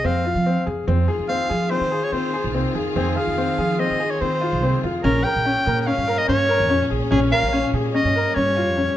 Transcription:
0.04 0.34 F2 medium
0.04 0.21 C4 medium
0.04 0.67 F5 medium
0.25 0.42 F4 medium
0.35 0.55 F3 medium
0.46 0.63 C4 medium
0.66 0.86 F2 medium
0.66 0.83 G#4 medium
0.86 1.07 F2 medium
0.86 4.99 D#3 medium
0.86 1.04 C4 medium
0.86 4.99 F4 medium
0.86 7.07 G#4 medium
1.08 1.25 G#4 medium
1.19 1.39 F2 medium
1.28 1.46 C4 medium
1.28 1.72 F5 medium
1.50 1.80 F3 medium
1.50 1.66 G#4 medium
1.71 1.87 C4 medium
1.71 2.05 C5 medium
1.81 2.01 D#3 medium
1.92 2.08 G#4 medium
2.03 2.14 C#5 medium
2.12 2.46 D#3 medium
2.12 2.29 C4 medium
2.12 2.54 C5 medium
2.34 2.50 G#4 medium
2.44 2.64 C2 medium
2.54 2.71 C4 medium
2.75 2.85 F2 medium
2.75 2.92 G#4 medium
2.95 3.15 F2 medium
2.95 3.12 C4 medium
2.95 3.18 G#4 medium
3.16 3.33 G#4 medium
3.16 3.81 F5 medium
3.28 3.47 F2 medium
3.38 3.54 C4 medium
3.58 3.88 F3 medium
3.58 3.75 G#4 medium
3.79 3.96 C4 medium
3.79 4.12 D#5 medium
3.91 4.10 D#3 medium
4.00 4.16 G#4 medium
4.10 4.22 C#5 medium
4.21 4.54 D#3 medium
4.21 4.37 C4 medium
4.21 4.83 C5 medium
4.41 4.58 F4 medium
4.52 4.72 C2 medium
4.63 4.79 C4 medium
4.84 4.93 F2 medium
4.84 5.00 F4 medium
5.03 5.24 A#1 loud
5.03 8.96 A#2 medium
5.03 5.21 C#4 medium
5.03 8.96 C#4 medium
5.03 5.25 A#4 medium
5.24 5.41 A#4 medium
5.24 5.80 G5 medium
5.36 5.55 A#1 medium
5.45 5.62 C#4 medium
5.66 5.96 A#2 medium
5.66 5.83 A#4 medium
5.80 5.88 G5 medium
5.86 6.03 C#4 medium
5.86 6.19 F5 medium
5.98 6.17 G2 medium
6.08 6.24 A#4 medium
6.18 6.28 D#5 medium
6.28 6.61 G2 medium
6.28 6.45 C#4 medium
6.28 6.87 C#5 medium
6.49 6.66 A#4 medium
6.60 6.79 F2 medium
6.70 6.86 C#4 medium
6.90 7.00 A#1 medium
6.90 7.07 G#4 medium
7.11 7.31 A#1 loud
7.11 8.96 G3 medium
7.11 7.28 C#4 medium
7.11 7.20 G#4 medium
7.32 7.48 A#4 medium
7.32 7.71 F5 medium
7.43 7.62 A#1 medium
7.53 7.69 C#4 medium
7.73 8.03 A#2 medium
7.73 7.91 G#4 medium
7.94 8.11 C#4 medium
7.94 8.36 D#5 medium
8.05 8.24 G2 medium
8.16 8.32 A#4 medium
8.35 8.68 G2 medium
8.35 8.52 C#4 medium
8.35 8.96 C#5 medium
8.57 8.73 F4 medium
8.68 8.87 F2 medium
8.77 8.94 C#4 medium

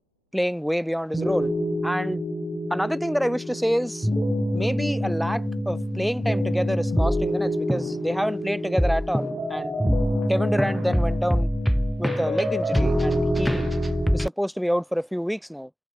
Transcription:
1.14 4.01 E3 medium
1.14 4.03 D#4 medium
1.22 4.06 F#4 medium
1.26 4.08 G#4 medium
4.02 6.18 A2 medium
4.07 6.20 G#3 medium
4.12 6.23 C#4 medium
4.16 4.20 A4 medium
4.22 6.28 B4 medium
6.23 6.96 A2 soft
6.23 6.97 G#3 soft
6.27 6.98 C#4 soft
6.27 6.99 B4 medium
6.93 9.80 E3 medium
6.97 9.82 D#4 medium
6.97 kick medium
7.01 9.84 F#4 medium
7.05 9.86 G#4 medium
7.33 closed hi-hat medium
7.70 snare loud
8.06 closed hi-hat medium
8.77 kick medium
8.77 closed hi-hat medium
9.15 9.36 D#5 medium
9.15 snare loud
9.38 9.50 E5 medium
9.49 9.73 F#5 medium
9.49 closed hi-hat medium
9.74 10.08 D#5 medium
9.80 12.68 A2 medium
9.84 12.70 G#3 medium
9.84 kick medium
9.88 12.72 C#4 medium
9.93 12.02 B4 medium
10.22 closed hi-hat medium
10.58 snare loud
10.93 kick medium
10.93 closed hi-hat medium
11.31 kick medium
11.66 kick medium
11.66 closed hi-hat medium
12.04 12.26 B4 medium
12.04 snare medium
12.26 12.39 C#5 medium
12.38 12.61 D#5 medium
12.38 closed hi-hat medium
12.63 12.97 E5 medium
12.72 14.03 E1 loud
12.72 14.28 E3 medium
12.72 kick loud
12.72 closed hi-hat medium
12.72 shaker medium
12.77 14.28 D#4 medium
12.81 14.28 F#4 medium
12.85 14.28 G#4 medium
12.99 shaker soft
13.10 shaker soft
13.35 shaker soft
13.45 snare loud
13.45 closed hi-hat medium
13.45 shaker medium
13.71 shaker soft
13.83 shaker soft
14.07 14.19 F#1 medium
14.07 kick medium
14.20 closed hi-hat medium
14.20 shaker medium

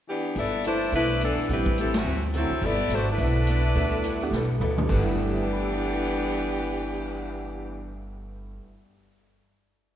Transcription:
0.08 0.35 E3 medium
0.08 0.34 B3 medium
0.08 0.35 D4 medium
0.08 0.35 G4 medium
0.35 0.90 G1 medium
0.35 0.54 G3 soft
0.35 0.55 B3 soft
0.35 0.65 B3 medium
0.35 0.55 E4 soft
0.35 0.65 E4 medium
0.35 0.65 A4 medium
0.35 0.55 A4 soft
0.35 0.65 D5 medium
0.35 kick soft
0.35 open hi-hat soft
0.64 0.83 G3 soft
0.64 0.92 A3 medium
0.64 0.83 B3 medium
0.64 0.91 D4 medium
0.64 0.83 E4 medium
0.64 0.92 E4 medium
0.64 0.84 A4 medium
0.64 0.92 C5 medium
0.64 closed hi-hat soft
0.81 open hi-hat soft
0.92 1.34 B1 medium
0.92 1.11 G3 soft
0.92 1.35 A3 soft
0.92 1.20 A3 medium
0.92 1.35 B3 soft
0.92 1.11 B3 soft
0.92 1.35 D4 soft
0.92 1.20 D4 medium
0.92 1.35 E4 medium
0.92 1.20 E4 medium
0.92 1.12 E4 medium
0.92 1.12 A4 medium
0.92 1.20 B4 loud
0.92 kick soft
0.92 open hi-hat soft
1.21 1.48 E3 medium
1.21 1.39 G3 medium
1.21 1.40 B3 medium
1.21 1.48 B3 medium
1.21 1.48 D4 medium
1.21 1.40 E4 medium
1.21 1.48 A4 medium
1.21 1.40 A4 medium
1.21 closed hi-hat medium
1.37 muted upright bass stroke soft
1.37 open hi-hat soft
1.49 2.03 A1 medium
1.49 1.65 G3 medium
1.49 1.79 G3 medium
1.49 1.67 A3 soft
1.49 1.65 B3 soft
1.49 1.65 C4 soft
1.49 1.68 C4 soft
1.49 1.79 C4 medium
1.49 1.65 E4 medium
1.49 1.79 E4 medium
1.49 1.68 G4 soft
1.49 1.69 B4 soft
1.49 1.79 B4 medium
1.49 kick soft
1.49 open hi-hat soft
1.66 kick medium
1.78 1.95 G3 medium
1.78 1.96 A3 medium
1.78 1.96 C4 medium
1.78 1.95 C4 medium
1.78 1.94 E4 medium
1.78 1.96 G4 medium
1.78 1.95 A4 medium
1.78 1.97 B4 medium
1.78 closed hi-hat soft
1.94 2.24 E3 medium
1.94 2.24 A3 medium
1.94 2.24 C4 medium
1.94 2.24 F#4 medium
1.94 snare medium
1.94 ride medium
2.05 2.47 D2 medium
2.05 2.24 D3 soft
2.05 2.24 F#3 soft
2.05 2.25 C4 medium
2.05 2.25 E4 medium
2.34 2.52 D3 medium
2.34 2.50 F#3 medium
2.34 2.53 F#3 medium
2.34 2.62 F#3 medium
2.34 2.50 A3 soft
2.34 2.50 C4 soft
2.34 2.53 C4 medium
2.34 2.61 C4 medium
2.34 2.50 E4 medium
2.34 2.53 E4 medium
2.34 2.62 E4 medium
2.34 2.61 A4 medium
2.34 closed hi-hat soft
2.50 muted upright bass stroke soft
2.62 2.88 G1 medium
2.62 2.81 G3 medium
2.62 2.81 B3 soft
2.62 2.92 B3 medium
2.62 2.81 E4 soft
2.62 2.92 E4 medium
2.62 2.92 A4 medium
2.62 2.82 A4 medium
2.62 2.92 D5 loud
2.62 kick soft
2.62 open hi-hat soft
2.89 3.16 G#1 medium
2.89 3.09 G3 medium
2.89 3.09 A3 medium
2.89 3.09 B3 medium
2.89 3.10 E4 medium
2.89 3.10 A4 medium
2.89 3.09 C5 medium
2.89 closed hi-hat medium
2.94 3.09 D4 medium
2.94 3.09 F#4 medium
3.11 4.59 A3 medium
3.11 4.59 D4 medium
3.11 4.59 E4 medium
3.11 4.59 B4 medium
3.18 3.72 B1 medium
3.18 3.37 G3 soft
3.18 3.61 A3 soft
3.18 3.61 B3 soft
3.18 3.38 B3 soft
3.18 3.62 D4 soft
3.18 3.62 E4 medium
3.18 3.38 E4 medium
3.18 3.38 A4 soft
3.18 kick soft
3.18 open hi-hat soft
3.47 3.66 G3 medium
3.47 3.66 B3 medium
3.47 3.66 E4 medium
3.47 3.67 A4 medium
3.47 closed hi-hat medium
3.75 4.29 D2 medium
3.75 3.94 G3 medium
3.75 4.18 A3 medium
3.75 4.18 B3 medium
3.75 3.95 B3 medium
3.75 4.19 D4 soft
3.75 4.19 E4 medium
3.75 3.95 E4 medium
3.75 3.95 A4 medium
3.75 kick soft
3.75 open hi-hat soft
4.04 4.22 G3 medium
4.04 4.23 B3 medium
4.04 4.23 E4 medium
4.04 4.23 A4 medium
4.04 closed hi-hat medium
4.21 4.32 A3 medium
4.21 4.32 B3 medium
4.21 4.32 D4 medium
4.21 4.32 G4 medium
4.21 open hi-hat soft
4.31 4.58 B1 medium
4.31 4.51 G3 medium
4.31 4.51 B3 soft
4.31 4.52 E4 medium
4.31 snare soft
4.35 4.52 A4 medium
4.60 4.87 D2 medium
4.60 4.79 G3 medium
4.60 4.80 B3 medium
4.60 4.80 E4 medium
4.60 4.80 A4 medium
4.60 floor tom medium
4.77 8.51 G2 medium
4.77 mid tom medium
4.83 8.56 G3 medium
4.87 8.58 G1 medium
4.87 8.61 G3 medium
4.87 8.63 A3 medium
4.87 7.94 D4 medium
4.87 kick medium
4.87 crash medium
4.91 7.94 E3 medium
4.91 7.94 B3 medium
4.91 8.65 B3 medium
4.91 8.68 E4 medium
4.91 7.94 G4 medium
4.96 8.69 B3 soft
4.96 8.71 A4 medium
5.02 8.74 E4 medium
5.07 cymbal swell soft
5.18 8.64 G4 soft
5.25 8.67 B4 soft
5.34 8.71 E5 soft
5.43 8.76 G5 soft
5.53 8.81 B5 soft
5.63 8.86 E6 soft
5.76 8.92 G6 soft

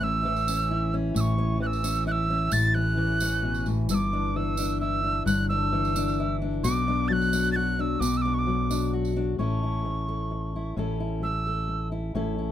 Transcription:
0.00 1.13 A1 medium
0.00 1.14 A2 medium
0.00 0.25 E3 medium
0.00 0.48 C#4 medium
0.00 0.71 E4 medium
0.00 0.94 E6 loud
0.25 1.60 E3 medium
0.37 tambourine soft
0.48 0.93 C#4 medium
0.48 tambourine medium
0.71 2.06 E4 medium
0.94 1.38 C#4 medium
1.14 2.50 A1 medium
1.14 2.49 A2 medium
1.14 1.22 E6 medium
1.14 tambourine loud
1.21 1.59 C#6 medium
1.38 1.83 C#4 medium
1.60 2.97 E3 medium
1.60 1.68 F#6 medium
1.67 2.04 E6 loud
1.73 tambourine soft
1.84 2.29 C#4 medium
1.84 tambourine medium
1.96 tambourine soft
2.07 4.16 E4 medium
2.07 2.13 F#6 medium
2.12 2.54 E6 loud
2.30 2.50 C#4 medium
2.51 3.87 A1 medium
2.51 3.66 A2 medium
2.51 2.76 A6 loud
2.51 tambourine loud
2.74 3.21 C#4 medium
2.74 3.66 F#6 loud
2.97 4.36 E3 medium
3.20 3.87 C#4 medium
3.20 tambourine loud
3.43 3.66 B2 medium
3.54 tambourine soft
3.66 3.89 A2 medium
3.66 tambourine soft
3.89 5.23 G1 medium
3.89 5.24 G2 medium
3.89 3.96 E6 medium
3.89 tambourine medium
3.95 4.38 D6 medium
4.13 4.59 D4 medium
4.36 5.71 E3 medium
4.36 4.80 E6 loud
4.57 5.04 D4 medium
4.57 tambourine medium
4.70 tambourine soft
4.81 5.24 E4 medium
4.81 5.23 E6 loud
5.04 5.50 D4 medium
5.26 6.61 G1 medium
5.26 6.60 G2 medium
5.26 5.48 F#6 loud
5.26 tambourine medium
5.49 5.96 D4 medium
5.49 6.37 E6 loud
5.73 6.64 E3 medium
5.85 tambourine soft
5.96 6.41 D4 medium
5.96 tambourine medium
6.08 tambourine soft
6.20 6.62 E4 medium
6.42 6.87 D4 medium
6.63 7.98 B1 medium
6.63 7.99 B2 medium
6.63 7.10 D6 loud
6.63 tambourine medium
6.88 7.33 D4 medium
7.08 7.99 F#3 medium
7.08 7.14 A6 loud
7.13 7.52 F#6 loud
7.22 tambourine soft
7.33 7.78 D4 medium
7.33 tambourine medium
7.45 tambourine soft
7.52 7.99 F#4 medium
7.52 7.77 F#6 loud
7.52 7.57 A6 loud
7.77 7.99 D4 medium
7.77 8.02 E6 loud
7.77 7.82 F#6 medium
8.00 9.36 B1 medium
8.00 9.38 B2 medium
8.00 8.18 D6 loud
8.00 tambourine medium
8.14 8.23 E6 loud
8.14 tambourine soft
8.22 8.69 D4 medium
8.22 8.35 D6 loud
8.34 8.40 C#6 loud
8.39 8.92 D6 loud
8.47 9.36 F#3 medium
8.71 9.15 D4 medium
8.71 tambourine medium
8.93 9.36 F#4 medium
9.05 tambourine soft
9.17 9.36 D4 medium
9.38 10.74 A1 medium
9.38 9.84 A2 medium
9.38 10.77 C#4 medium
9.38 9.63 E4 soft
9.38 10.08 A4 medium
9.38 10.73 C#6 loud
9.63 10.55 E4 soft
9.85 muted steel-string acoustic guitar stroke medium
10.09 10.78 A4 medium
10.31 muted steel-string acoustic guitar stroke medium
10.56 10.78 E4 soft
10.77 12.12 A1 medium
10.77 11.22 A2 medium
10.77 12.15 C#4 medium
10.77 11.00 E4 soft
10.77 11.46 A4 medium
11.00 11.91 E4 medium
11.22 11.88 E6 medium
11.22 muted steel-string acoustic guitar stroke medium
11.47 12.16 A4 medium
11.68 muted steel-string acoustic guitar stroke medium
11.92 12.16 E4 soft
12.15 12.51 A1 medium
12.15 12.51 A2 medium
12.15 12.51 C#4 medium
12.15 12.38 E4 medium
12.15 12.51 A4 medium
12.39 12.51 E4 soft

